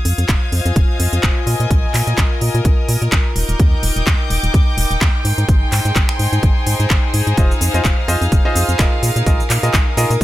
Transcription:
Already playing: string section F4, violin section F5 D#6 G#6
0.05 fm bass F2, open hi-hat
0.16 fm bass F2, string section C5, closed hi-hat
0.29 fm bass F1, kick, clap, closed hi-hat
0.44 string section D#5
0.52 fm bass F2, string section G#5, open hi-hat
0.66 fm bass F2, closed hi-hat
0.76 fm bass F1, kick, closed hi-hat
1.00 fm bass F2, open hi-hat
1.13 fm bass F2, closed hi-hat
1.23 fm bass F1, finger snap, kick, clap
1.47 fm bass A#2, violin section A#4 G#5, open hi-hat
1.60 fm bass A#2, closed hi-hat
1.71 fm bass A#1, kick, closed hi-hat
1.78 string section A#4
1.94 fm bass A#2, clap, open hi-hat
2.07 fm bass A#2, closed hi-hat
2.18 fm bass A#1, kick, clap, closed hi-hat
2.41 fm bass A#2, open hi-hat
2.55 fm bass A#2, closed hi-hat
2.65 fm bass A#1, kick, closed hi-hat
2.89 fm bass A#2, open hi-hat
3.02 fm bass A#2, closed hi-hat
3.12 fm bass A#1, finger snap, kick, clap
3.36 fm bass D#1, string section D#4, violin section D#5 D6 G6, open hi-hat
3.49 fm bass D#1, closed hi-hat
3.57 fm bass D#2, string section G5, kick, closed hi-hat
3.72 string section D6
3.83 fm bass D#1, open hi-hat
3.96 fm bass D#1, closed hi-hat
4.07 fm bass D#2, kick, clap, closed hi-hat
4.30 fm bass D#1, open hi-hat
4.43 fm bass D#1, closed hi-hat
4.54 fm bass D#2, kick, closed hi-hat
4.77 fm bass D#1, open hi-hat
4.91 fm bass D#1, closed hi-hat
5.01 fm bass D#2, finger snap, kick, clap
5.25 fm bass G#2, violin section G#4 G5 C6, open hi-hat
5.38 fm bass G#2, closed hi-hat
5.49 fm bass G#1, string section G#4, kick, closed hi-hat
5.69 fm bass G#2, string section C5, clap, open hi-hat
5.85 fm bass G#2, closed hi-hat
5.96 fm bass G#1, kick, clap, closed hi-hat
6.09 finger snap
6.19 fm bass G#2, open hi-hat
6.33 fm bass G#2, closed hi-hat
6.43 fm bass G#1, kick, closed hi-hat
6.67 fm bass G#2, open hi-hat
6.80 fm bass G#2, closed hi-hat
6.90 fm bass G#1, finger snap, kick, clap
7.14 fm bass G#2, open hi-hat
7.27 fm bass G#2, closed hi-hat
7.37 fm bass F1, grand piano F4 G#4 C5 D#5, violin section F5 D#6 F6, kick, closed hi-hat, cabasa
7.51 cabasa
7.61 fm bass F2, open hi-hat, cabasa
7.74 fm bass F2, grand piano F4 G#4 C5 D#5, string section F5, closed hi-hat, cabasa
7.85 fm bass F1, kick, clap, closed hi-hat, cabasa
8.08 fm bass F2, grand piano F4 G#4 C5 D#5, open hi-hat, cabasa
8.21 fm bass F2, closed hi-hat, cabasa
8.32 fm bass F1, kick, closed hi-hat, cabasa
8.45 grand piano F4 G#4 C5 D#5
8.55 fm bass F2, open hi-hat, cabasa
8.69 fm bass F2, closed hi-hat, cabasa
8.79 fm bass F1, grand piano F4 G#4 A#4 D#5, finger snap, kick, clap, cabasa
9.03 fm bass A#2, violin section A#4 G#5, open hi-hat, cabasa
9.16 fm bass A#2, closed hi-hat, cabasa
9.20 string section A#4
9.26 fm bass A#1, grand piano F4 G#4 A#4 D#5, kick, closed hi-hat, cabasa
9.40 cabasa
9.50 fm bass A#2, clap, open hi-hat, cabasa
9.63 fm bass A#2, grand piano F4 G#4 A#4 D#5, closed hi-hat, cabasa
9.74 fm bass A#1, kick, clap, closed hi-hat, cabasa
9.97 fm bass A#2, grand piano F4 G#4 A#4 D#5, open hi-hat, cabasa
10.10 fm bass A#2, closed hi-hat, cabasa

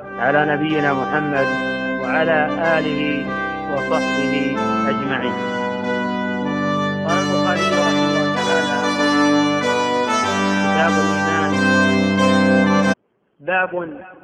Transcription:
0.01 tuba C2, trombone section G2, french horn section G3, trumpet section G4
0.66 trombone section G2, french horn section G3, trumpet section G4
1.33 trombone section C3, french horn section C4, trumpet section C5
1.97 trombone section C3, french horn section C4, trumpet section C5
2.44 trombone section D3, french horn section D4, trumpet section D5
2.60 trombone section C3, french horn section C4, trumpet section C5
3.24 trombone section G2, french horn section G3, trumpet section G4
3.72 trombone section C3, french horn section C4, trumpet section C5
3.88 trombone section C3, french horn section C4, trumpet section C5
4.54 trombone section A2, french horn section A3, trumpet section A4
5.02 trombone section G2, french horn section G3, trumpet section G4
5.18 tuba G2, trombone section B2, french horn section B3, trumpet section B4
5.81 trombone section B2, french horn section B3, trumpet section B4
6.43 trombone section D3, french horn section D4, trumpet section D5
7.07 trombone section D3, french horn section D4, trumpet section D5
7.55 trombone section E3, french horn section E4, trumpet section E5
7.71 trombone section D3, french horn section D4, trumpet section D5
8.35 trombone section B2, french horn section B3, trumpet section B4
8.82 trombone section D3, french horn section D4, trumpet section D5
8.98 trombone section D3, french horn section D4, trumpet section D5
9.61 trombone section B2, french horn section B3, trumpet section B4
10.07 trombone section A2, french horn section A3, trumpet section A4
10.23 trombone section G2, tuba G2, french horn section G3, trumpet section G4
10.86 trombone section G2, french horn section G3, trumpet section G4
11.52 trombone section C3, french horn section C4, trumpet section C5
12.17 trombone section C3, french horn section C4, trumpet section C5
12.65 trombone section D3, french horn section D4, trumpet section D5
12.81 trombone section C3, french horn section C4, trumpet section C5

